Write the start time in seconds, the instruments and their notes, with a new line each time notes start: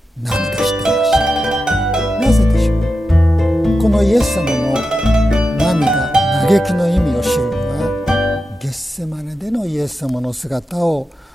0.31 upright bass G1, nylon-string guitar G3, bouzouki C5
0.58 nylon-string guitar D4 G4 B4, bouzouki D5
0.85 nylon-string guitar D4 G4 B4, bouzouki E5
1.13 upright bass D2, nylon-string guitar D3, bouzouki G5
1.21 bouzouki G5
1.27 bouzouki G5
1.36 bouzouki G5
1.43 nylon-string guitar D4 G4 B4, bouzouki G5
1.51 bouzouki G5
1.67 upright bass G1, bouzouki F#5
1.71 nylon-string guitar G3
1.94 bouzouki E5
1.98 nylon-string guitar D4 G4 B4
2.22 upright bass A1, nylon-string guitar A3, bouzouki D5
2.54 nylon-string guitar E4 A4 C5
2.81 nylon-string guitar E4 A4 C5
3.09 upright bass E2, nylon-string guitar E3
3.38 nylon-string guitar E4 A4 C5
3.64 upright bass C2, nylon-string guitar A3
3.92 nylon-string guitar E4 A4 C5
4.20 upright bass D2, nylon-string guitar D3, bouzouki C5
4.47 nylon-string guitar D4 F#4 A4, bouzouki D5
4.74 nylon-string guitar D4 F#4 A4, bouzouki E5
4.83 bouzouki E5
4.91 bouzouki E5
4.99 bouzouki E5
5.03 upright bass A1, nylon-string guitar A3, bouzouki E5
5.14 bouzouki E5
5.30 nylon-string guitar D4 F#4 A4, bouzouki D5
5.58 upright bass D2, nylon-string guitar D3, bouzouki E5
5.82 bouzouki G5
5.86 nylon-string guitar D4 F#4 A4, bouzouki F#5
6.14 upright bass G1, nylon-string guitar G3, bouzouki G5
6.42 nylon-string guitar D4 G4 B4
6.68 nylon-string guitar D4 G4 B4
6.96 upright bass D2, nylon-string guitar D3
7.24 nylon-string guitar D4 G4 B4
7.52 upright bass G1, nylon-string guitar G3
7.79 nylon-string guitar D4 G4 B4
8.06 upright bass G1, nylon-string guitar G2 D3 B3 D4 G4 D5, bouzouki G5